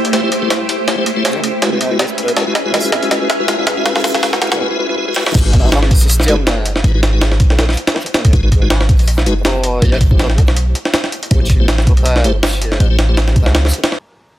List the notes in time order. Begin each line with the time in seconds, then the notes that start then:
0.05 closed hi-hat
0.13 A3 E4 G4 C5, snare, closed hi-hat
0.23 A3 E4 G4 C5
0.32 closed hi-hat
0.42 A3 E4 G4 C5
0.50 snare, closed hi-hat
0.69 closed hi-hat
0.88 A3 E4 G4 C5, snare, closed hi-hat
0.98 A3 E4 G4 C5
1.06 closed hi-hat
1.16 A3 E4 G4 C5
1.25 snare, closed hi-hat
1.44 closed hi-hat
1.62 G#3 E4 F#4 B4, snare, closed hi-hat
1.72 G#3 E4 F#4 B4
1.81 closed hi-hat
1.91 G#3 E4 F#4 B4
1.99 snare, closed hi-hat
2.18 closed hi-hat
2.28 closed hi-hat
2.37 G#3 E4 F#4 B4, snare, closed hi-hat
2.47 G#3 E4 F#4 B4
2.55 snare, closed hi-hat
2.66 G#3 E4 F#4 B4
2.74 G#3 E4 F#4 B4, snare, closed hi-hat
2.84 G#3 E4 F#4 B4
2.92 snare, closed hi-hat
3.03 G#3 E4 F#4 B4, closed hi-hat
3.11 G#3 E4 F#4 B4, snare, closed hi-hat
3.21 G#3 E4 F#4 B4
3.30 snare, closed hi-hat
3.40 G#3 E4 F#4 B4
3.48 G#3 E4 F#4 B4, snare, closed hi-hat
3.59 G#3 E4 F#4 B4
3.67 snare, closed hi-hat
3.77 G#3 E4 F#4 B4
3.86 G#3 E4 F#4 B4, snare, closed hi-hat
3.96 G#3 E4 F#4 B4, snare
4.04 G#3 E4 F#4 B4, snare, closed hi-hat
4.14 G#3 E4 F#4 B4, snare
4.23 G#3 E4 F#4 B4, snare, closed hi-hat
4.33 G#3 E4 F#4 B4, snare
4.42 G#3 E4 F#4 B4, snare, closed hi-hat
4.52 G#3 E4 F#4 B4, snare, closed hi-hat
4.60 G#3 E4 F#4 B4
4.71 G#3 E4 F#4 B4
4.79 G#3 E4 F#4 B4
4.89 G#3 E4 F#4 B4
4.98 G#3 E4 F#4 B4
5.08 G#3 E4 F#4 B4
5.16 G#3 E4 F#4 B4, snare
5.26 G#3 E4 F#4 B4, snare
5.35 G#1 G#3 D#4 F#4 B4, kick, closed hi-hat, crash
5.45 G#3 D#4 F#4 B4
5.53 kick, closed hi-hat
5.64 G#3 D#4 F#4 B4
5.72 snare, closed hi-hat
5.83 snare
5.91 A#1, kick, closed hi-hat
6.01 closed hi-hat
6.09 closed hi-hat
6.20 snare
6.28 F#1 G#3 D#4 F#4 B4, closed hi-hat
6.47 snare, closed hi-hat
6.66 closed hi-hat
6.76 snare
6.84 G#1 G#3 D#4 F#4 B4, closed hi-hat
6.94 G#3 D#4 F#4 B4
7.03 snare, closed hi-hat
7.13 G#3 D#4 F#4 B4
7.21 snare, closed hi-hat
7.32 snare
7.40 A#1, kick, closed hi-hat
7.50 snare
7.59 snare, closed hi-hat
7.69 snare
7.77 closed hi-hat
7.87 snare, closed hi-hat
7.96 snare
8.06 closed hi-hat
8.14 snare, closed hi-hat
8.25 kick, closed hi-hat
8.33 G#1 G#3 D#4 F#4 B4, kick, closed hi-hat
8.43 G#3 D#4 F#4 B4
8.52 kick, closed hi-hat
8.62 G#3 D#4 F#4 B4
8.70 snare, closed hi-hat
8.81 snare
8.89 A#1, kick, closed hi-hat
8.99 closed hi-hat
9.08 closed hi-hat
9.18 snare
9.26 F#1 G#3 D#4 F#4 B4, closed hi-hat
9.45 snare, closed hi-hat
9.64 closed hi-hat
9.82 A1 A3 E4 G4 C5, kick, closed hi-hat
9.92 A3 E4 G4 C5, snare
10.01 kick, closed hi-hat
10.11 A3 E4 G4 C5, kick
10.19 snare, closed hi-hat
10.30 snare
10.38 B1, kick, closed hi-hat
10.48 snare
10.56 closed hi-hat
10.75 closed hi-hat
10.85 snare
10.94 snare, closed hi-hat
11.04 snare
11.12 closed hi-hat
11.23 closed hi-hat
11.31 A1 A3 E4 G4 C5, kick, closed hi-hat
11.41 A3 E4 G4 C5
11.50 kick, closed hi-hat
11.60 A3 E4 G4 C5
11.68 snare, closed hi-hat
11.78 snare
11.87 B1, kick, closed hi-hat
11.97 closed hi-hat
12.06 closed hi-hat
12.16 snare
12.24 G1 A3 E4 G4 C5, closed hi-hat
12.43 snare, closed hi-hat
12.62 closed hi-hat
12.72 snare
12.80 A1 A3 E4 G4 C5, closed hi-hat
12.90 A3 E4 G4 C5
12.99 snare, closed hi-hat
13.09 A3 E4 G4 C5
13.17 snare, closed hi-hat
13.28 snare
13.36 C#2, kick, closed hi-hat
13.46 snare
13.55 snare, closed hi-hat
13.65 snare
13.73 closed hi-hat
13.84 snare, closed hi-hat
13.92 snare